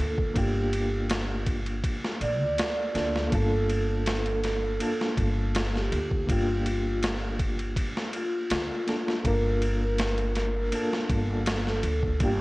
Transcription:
Already playing: A#3 D4 F4 A4
0.00 D2
0.18 kick
0.34 G1 A#3 D4 F4 G4, kick, ride
0.38 G4
0.73 ride
1.10 snare, ride
1.47 kick, ride
1.67 ride
1.84 kick, ride
2.05 snare
2.21 A#1 D5, ride
2.40 D2
2.58 snare, ride
2.95 D2 A#3 D4 F4 A4, snare, ride
3.16 snare
3.30 G1 A#3 D4 F4 A4, kick, ride
3.35 A4
3.69 ride
3.90 A4
4.06 snare, ride
4.26 ride
4.43 A4, snare, ride
4.80 A#3 D4 F4 A4, ride
5.01 snare
5.17 G1, kick, ride
5.55 snare, ride
5.75 G4, snare
5.92 D2, ride
6.11 kick
6.27 G1 A#3 D4 F4, kick, ride
6.32 G4
6.66 ride
7.03 snare, ride
7.39 kick, ride
7.59 ride
7.76 kick, ride
7.97 snare
8.13 F4, ride
8.50 D2, snare, ride
8.87 A#3 D4 F4 A4, snare, ride
9.08 snare
9.23 G1 A#3 D4 F4 A#4, kick, ride
9.27 A#4
9.62 ride
9.82 A#4
9.98 snare, ride
10.18 ride
10.35 A#4, snare, ride
10.72 A#3 D4 F4 A4, ride
10.93 snare
11.09 G1, kick, ride
11.46 snare, ride
11.67 A4, snare
11.83 D2, ride
12.03 kick
12.20 G1 A#3 D4 F4 G4, kick, ride
12.25 G4

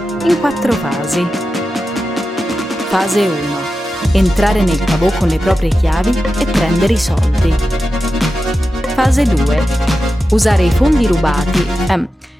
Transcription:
Already playing: F1 G#3 D#4 F4 C5 F5
0.09 closed hi-hat
0.20 G#3 D#4 F4 C5 A#5, closed hi-hat
0.30 snare, closed hi-hat
0.51 closed hi-hat
0.56 closed hi-hat
0.71 D#1 A#3 D#4 F#4 C#5 F5, snare, closed hi-hat
0.92 snare, closed hi-hat
1.04 closed hi-hat
1.13 snare, closed hi-hat
1.34 snare, closed hi-hat
1.38 closed hi-hat
1.41 closed hi-hat
1.55 A#3 D#4 F#4 C#5 F5, snare, closed hi-hat
1.76 snare, closed hi-hat
1.87 closed hi-hat
1.96 snare, closed hi-hat
2.17 snare, closed hi-hat
2.23 closed hi-hat
2.38 A#1 A#3 D#4 F4 C#5 F5, snare, closed hi-hat
2.50 snare
2.59 snare, closed hi-hat
2.71 snare, closed hi-hat
2.80 A#3 D#4 F4 C#5 F5, snare, closed hi-hat
2.91 snare
3.01 snare, closed hi-hat
3.04 closed hi-hat
3.07 closed hi-hat
3.12 snare
3.21 A#3 D#4 F4 C#5 F5
3.42 A#3 D#4 F4 C#5 F5
3.63 A#3 D#4 F4 C#5 F5
3.84 A#3 D#4 F4 C#5 F5
4.05 F#1 F#3 C#4, kick, closed hi-hat, crash
4.26 closed hi-hat
4.37 closed hi-hat
4.46 closed hi-hat
4.67 closed hi-hat, open hi-hat
4.74 closed hi-hat
4.88 snare, closed hi-hat
5.09 F#3 C#4 F4 A#4 F#5, closed hi-hat
5.21 kick, closed hi-hat
5.30 closed hi-hat
5.51 F1, cross-stick, closed hi-hat
5.57 closed hi-hat
5.72 G#3 D#4 F4 C5 F5, kick, closed hi-hat
5.92 closed hi-hat
6.04 closed hi-hat
6.13 closed hi-hat
6.25 cross-stick
6.34 closed hi-hat, open hi-hat
6.41 closed hi-hat
6.55 snare, closed hi-hat
6.76 G#3 D#4 F4 C5 G#5, closed hi-hat
6.87 kick, closed hi-hat
6.96 closed hi-hat
7.08 kick
7.17 kick, closed hi-hat
7.23 closed hi-hat
7.38 D#1 A#3 D#4 F#4 C#5 F5, kick, closed hi-hat
7.59 closed hi-hat
7.70 closed hi-hat
7.80 closed hi-hat
8.01 closed hi-hat, open hi-hat
8.08 closed hi-hat
8.22 snare, closed hi-hat
8.42 A#3 D#4 F#4 C#5 F#5, closed hi-hat
8.54 kick, closed hi-hat
8.63 closed hi-hat
8.84 cross-stick, closed hi-hat
8.90 closed hi-hat
9.05 A#1 A#3 C#4 G#4 C5 F5, kick, closed hi-hat
9.25 closed hi-hat
9.37 closed hi-hat
9.46 closed hi-hat
9.58 cross-stick
9.67 open hi-hat
9.71 closed hi-hat
9.74 closed hi-hat
9.88 snare, closed hi-hat
10.09 closed hi-hat
10.21 kick, closed hi-hat
10.30 closed hi-hat
10.41 A#3 C#4 G#4 C5 F5, kick
10.51 kick, closed hi-hat
10.56 closed hi-hat
10.71 F#1 F#3 C#4 F4 A#4 F5, kick, closed hi-hat
10.92 closed hi-hat
11.04 closed hi-hat
11.13 closed hi-hat
11.34 closed hi-hat, open hi-hat
11.41 closed hi-hat
11.55 snare, closed hi-hat
11.76 F#3 C#4 F4 A#4 F#5, closed hi-hat
11.87 kick, closed hi-hat

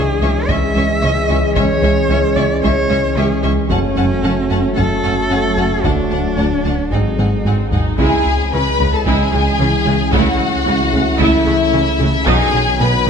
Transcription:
Already playing: C#2 E3 G#3 D4 G#4 C#5
0.21 C#2 C#4 E5 C#6
0.48 C#2 C#4 E5 C#6, taiko
0.75 C#2 C#4 E5 C#6
1.02 C#2 C#3 C#4 E5 C#6
1.29 C#2 C#4 E5 C#6
1.56 C#2 C#4 C#5 E5 C#6, taiko
1.82 C#2 C#4 E5 C#6
2.09 C#2 C#4 E5 C#6
2.36 C#2 C#4 D5 E5 C#6
2.62 C#2 C#4 C#5 E5 C#6, taiko
2.89 C#2 C#4 E5 C#6
3.16 C#2 C#3 C#4 G#4 E5 C#6
3.43 C#2 C#4 E5 C#6
3.69 F#1 F#2 F#3 A3 C#4 F#4 F#5 A5, taiko
3.96 F#1 F#2 C#4 F#5 A5
4.23 F#1 F#2 C#4 F#5 A5
4.50 F#1 F#2 C#4 F#5 A5
4.77 F#1 F#2 C#4 A4 F#5 A5, taiko
5.03 F#1 F#2 C#4 F#5 A5
5.30 F#1 F#2 F#3 C#4 F#5 A5
5.57 F#1 F#2 C#4 F#5 A5
5.84 D1 D2 D4 A4 F#5 A5, taiko
6.10 D2 D4 F#5 A5
6.37 D2 D4 F#5 A5
6.64 D2 D4 F#5 A5
6.90 G#1 G#2 G#3 C4 D#4 G#4 F#5 G#5, taiko
7.18 G#1 G#2 C4 F#5 G#5, taiko high
7.45 G#1 G#2 G#3 C4 F#5 G#5, taiko low-mid
7.71 G#1 G#2 D#4 F#5 G#5, taiko low
7.98 C#2 C#3 E3 G#3 C#4 E4 G#4 G#5, taiko
8.26 C#2
8.52 C#2 C#3 E3 C#4 B4 B5
8.79 C#2 C#3 G#3, taiko low
8.93 A4 A5
9.06 C#2 C#3 G#3 E4 G#4 G#5, taiko
9.33 C#2 C#3 G#3
9.59 C#2 C#3 E3 C#4
9.86 C#2 C#3 G#3
10.12 C#2 C#3 A3 E4 F#4 A4 F#5, taiko
10.39 C#2
10.66 C#2 C#3 E3 C#4
10.93 C#2 C#3 A3, taiko low
11.20 C#2 C#3 A3 E4 E5, taiko
11.46 C#2 C#3 A3
11.73 C#2 C#3 E3 C#4
11.99 C#2 C#3 A3
12.26 B1 B2 D#3 F#3 B3 D#4 F#4 G#4 B4 G#5, taiko
12.54 B2
12.80 B1 B2 D#3 B3 B4 B5
13.06 D#3 G#3

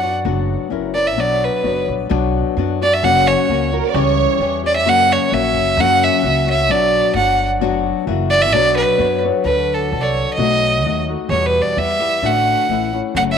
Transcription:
Already playing: F#2 F#5
0.03 B3 D4 F#4
0.25 F#1 F#3 B3 D4 F#4
0.70 F#1 F#3 C#4 E4 A#4
0.94 C#4 E4 A#4 D5
1.08 E5
1.16 B1 B2 F#3 B3 D4 F#4 C#5 D5
1.44 B4
1.64 F#1 B3 D4 F#4 C#5
1.88 A#1
2.09 B1 B2 F#3 B3 D4 F#4
2.57 F#2 F#3 B3 D4 F#4
2.81 B3 D4 F#4 D5
2.93 E5
3.03 F#1 F#2 C#3 F#3 A#3 C#4 F#4 F#5
3.27 C#5
3.49 C#2 F#3 A#3 C#4 F#4
3.72 F#3 A#3 C#4 F#4 A#4
3.88 D5
3.94 C#2 C#3 E3 G3 C#4 G4 C#5
4.39 E2 E3 G3 C#4 G4
4.64 G3 C#4 G4 D5
4.76 E5
4.86 F#2 C#3 F#3 A#3 C#4 F#4 F#5
5.12 C#5
5.31 A#1 F#3 A#3 C#4 F#4 E5
5.54 F#1
5.77 F#2 C#3 F#3 A#3 C#4 F#4 F#5
6.04 E5
6.23 C#2 F#3 A#3 C#4 F#4
6.47 F#3 A#3 C#4 F#4 E5
6.69 B1 B2 F#3 B3 D4 F#4 D5
7.14 G1 F#3 B3 D4 F#4 F#5
7.61 F#1 F#3 B3 D4 F#4
8.07 F#1 E3 A#3 E4 F#4
8.30 D5
8.42 E5
8.52 B1 B2 F#3 B3 D4 F#4 C#5 D5
8.77 B4
8.99 F#2 B3 D4 F#4 C#5
9.24 B3 D4 F#4 C#5
9.44 D2 D3 D4 F#4 A4 B4
9.74 A4
9.92 C2 D3 D4 F#4 A4
10.01 C#5 D5
10.34 B1 D#5
10.38 B2 F#3 A3 D#4 F#4
10.83 D#2 F#3 A3 D#4 F#4
11.08 A3 D#4 F#4
11.29 E2 B2 E3 G3 B3 G4 C#5
11.46 B4
11.62 D5
11.76 E2 E3 G3 B3 G4 E5
11.99 E3 G3 B3 G4
12.22 A1 A2 D3 A3 D4 F#4
12.27 F#5
12.69 A1 E3 A3 C#4 E4
12.93 A3 C#4 E4
13.15 F#1 F#2 C#3 F#3 A3 C#4 F#4 F#5
13.32 E5

